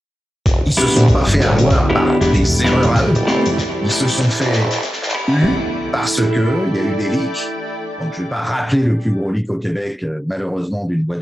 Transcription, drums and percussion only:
0.46 kick, snare, closed hi-hat
0.96 closed hi-hat
1.08 kick, closed hi-hat
1.40 snare
1.59 closed hi-hat
1.70 kick, snare, closed hi-hat
2.21 snare, closed hi-hat
2.33 kick, closed hi-hat
2.65 snare
2.83 closed hi-hat
2.96 kick, snare, closed hi-hat
3.15 closed hi-hat
3.27 snare
3.46 closed hi-hat
3.58 kick, snare, closed hi-hat
3.89 snare
4.08 closed hi-hat
4.21 kick, snare, closed hi-hat
4.40 snare
4.52 snare
4.71 snare, closed hi-hat
4.83 kick, snare, closed hi-hat
4.93 snare
5.02 snare
5.08 snare
5.15 kick, crash

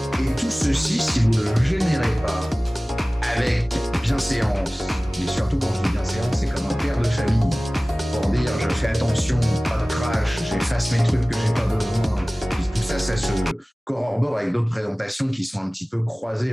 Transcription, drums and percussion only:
0.03 closed hi-hat, shaker
0.13 kick, snare, clap, closed hi-hat, tambourine, shaker
0.27 closed hi-hat
0.37 cross-stick, open hi-hat, tambourine, shaker
0.51 snare, closed hi-hat, shaker
0.60 kick, closed hi-hat, tambourine, shaker
0.75 clap, closed hi-hat
0.85 cross-stick, open hi-hat, tambourine, shaker
0.99 closed hi-hat, shaker
1.09 kick, snare, clap, closed hi-hat, tambourine, shaker
1.22 closed hi-hat
1.33 open hi-hat, tambourine, shaker
1.46 snare, closed hi-hat, shaker
1.56 kick, closed hi-hat, tambourine, shaker
1.70 closed hi-hat
1.80 open hi-hat, tambourine, shaker
1.94 closed hi-hat, shaker
2.03 kick, snare, clap, closed hi-hat, tambourine, shaker
2.18 closed hi-hat
2.27 cross-stick, snare, open hi-hat, tambourine, shaker
2.41 snare, closed hi-hat, shaker
2.51 kick, closed hi-hat, tambourine, shaker
2.65 snare, closed hi-hat
2.75 cross-stick, open hi-hat, tambourine, shaker
2.89 closed hi-hat, shaker
2.99 kick, snare, clap, closed hi-hat, tambourine, shaker
3.13 closed hi-hat
3.23 open hi-hat, tambourine, shaker
3.37 closed hi-hat, shaker
3.47 kick, closed hi-hat, tambourine, shaker
3.61 closed hi-hat
3.71 open hi-hat, tambourine, shaker
3.84 closed hi-hat, shaker
3.94 kick, snare, clap, closed hi-hat, tambourine, shaker
4.07 closed hi-hat
4.18 cross-stick, open hi-hat, tambourine, shaker
4.32 snare, closed hi-hat, shaker
4.42 kick, closed hi-hat, tambourine, shaker
4.56 clap, closed hi-hat
4.66 cross-stick, open hi-hat, tambourine, shaker
4.80 closed hi-hat, shaker
4.89 kick, snare, clap, closed hi-hat, tambourine, shaker
5.03 closed hi-hat
5.13 open hi-hat, tambourine, shaker
5.27 snare, closed hi-hat, shaker
5.37 kick, closed hi-hat, tambourine, shaker
5.51 closed hi-hat
5.61 open hi-hat, tambourine, shaker
5.75 closed hi-hat, shaker
5.85 kick, snare, clap, closed hi-hat, tambourine, shaker
5.99 closed hi-hat
6.08 cross-stick, snare, open hi-hat, tambourine, shaker
6.22 snare, closed hi-hat, shaker
6.33 kick, closed hi-hat, tambourine, shaker
6.46 snare, closed hi-hat
6.56 cross-stick, open hi-hat, tambourine, shaker
6.70 closed hi-hat, shaker
6.80 kick, snare, clap, closed hi-hat, tambourine, shaker
6.94 closed hi-hat
7.04 open hi-hat, tambourine, shaker
7.18 closed hi-hat, shaker
7.28 kick, closed hi-hat, tambourine, shaker
7.41 closed hi-hat
7.51 open hi-hat, tambourine, shaker
7.65 closed hi-hat, shaker
7.75 kick, snare, clap, closed hi-hat, tambourine, shaker
7.89 closed hi-hat
7.99 cross-stick, open hi-hat, tambourine, shaker
8.13 snare, closed hi-hat, shaker
8.23 kick, closed hi-hat, tambourine, shaker
8.37 clap, closed hi-hat
8.47 cross-stick, open hi-hat, tambourine, shaker
8.61 closed hi-hat, shaker
8.70 kick, snare, clap, closed hi-hat, tambourine, shaker
8.84 closed hi-hat
8.94 open hi-hat, tambourine, shaker
9.08 snare, closed hi-hat, shaker
9.18 kick, closed hi-hat, tambourine, shaker
9.32 closed hi-hat
9.42 open hi-hat, tambourine, shaker
9.56 closed hi-hat, shaker
9.66 kick, snare, clap, closed hi-hat, tambourine, shaker
9.80 closed hi-hat
9.89 cross-stick, snare, open hi-hat, tambourine, shaker
10.03 snare, closed hi-hat, shaker
10.13 kick, closed hi-hat, tambourine, shaker
10.27 snare, closed hi-hat
10.37 cross-stick, open hi-hat, tambourine, shaker
10.51 closed hi-hat, shaker
10.61 kick, snare, clap, closed hi-hat, tambourine, shaker
10.75 closed hi-hat
10.84 open hi-hat, tambourine, shaker
10.99 closed hi-hat, shaker
11.09 kick, closed hi-hat, tambourine, shaker
11.22 closed hi-hat
11.33 open hi-hat, tambourine, shaker
11.46 closed hi-hat, shaker
11.56 kick, snare, clap, closed hi-hat, tambourine, shaker
11.70 closed hi-hat
11.80 cross-stick, open hi-hat, tambourine, shaker
11.94 snare, closed hi-hat, shaker
12.04 kick, closed hi-hat, tambourine, shaker
12.18 clap, closed hi-hat
12.27 cross-stick, open hi-hat, tambourine, shaker
12.41 closed hi-hat, shaker
12.51 kick, snare, clap, closed hi-hat, tambourine, shaker
12.65 closed hi-hat
12.75 open hi-hat, tambourine, shaker
12.89 snare, closed hi-hat, shaker
12.99 closed hi-hat, tambourine, shaker
13.13 closed hi-hat
13.23 open hi-hat, tambourine, shaker
13.37 closed hi-hat, shaker
13.47 snare, clap, closed hi-hat, tambourine, shaker

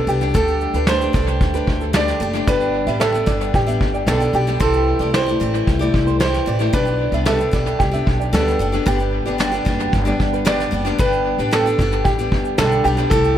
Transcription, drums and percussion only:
0.09 shaker
0.21 shaker
0.35 kick, shaker
0.48 shaker
0.61 shaker
0.74 shaker
0.87 snare, shaker
1.01 shaker
1.14 kick, shaker
1.28 shaker
1.41 kick, shaker
1.54 shaker
1.67 kick
1.81 shaker
1.94 snare, shaker
2.08 snare, shaker
2.22 shaker
2.34 shaker
2.48 kick, shaker
2.61 shaker
2.88 shaker
3.01 snare, shaker
3.15 shaker
3.27 kick, shaker
3.41 shaker
3.54 kick, shaker
3.68 shaker
3.81 kick
3.94 shaker
4.08 snare, shaker
4.21 shaker
4.47 shaker
4.60 kick, shaker
4.73 shaker
5.01 shaker
5.14 snare, shaker
5.28 shaker
5.42 shaker
5.55 shaker
5.67 kick, shaker
5.82 shaker
5.94 kick
6.07 shaker
6.20 snare, shaker
6.34 snare, shaker
6.60 shaker
6.73 kick, shaker
6.87 shaker
7.13 shaker
7.26 snare, shaker
7.40 shaker
7.53 kick, shaker
7.67 shaker
7.80 kick, shaker
7.94 shaker
8.07 kick
8.21 shaker
8.34 snare, shaker
8.48 snare, shaker
8.61 shaker
8.73 shaker
8.86 kick, shaker
9.00 shaker
9.27 shaker
9.40 snare, shaker
9.54 shaker
9.66 kick, shaker
9.80 shaker
9.93 kick, shaker
10.07 shaker
10.20 kick, shaker
10.33 shaker
10.46 snare, shaker
10.60 snare, shaker
10.86 shaker
10.99 kick, shaker
11.13 shaker
11.40 shaker
11.53 snare, shaker
11.67 shaker
11.79 kick, shaker
11.92 shaker
12.05 kick, shaker
12.19 shaker
12.32 kick
12.45 shaker
12.58 snare, shaker
12.72 shaker
12.98 shaker
13.11 kick, shaker
13.24 shaker

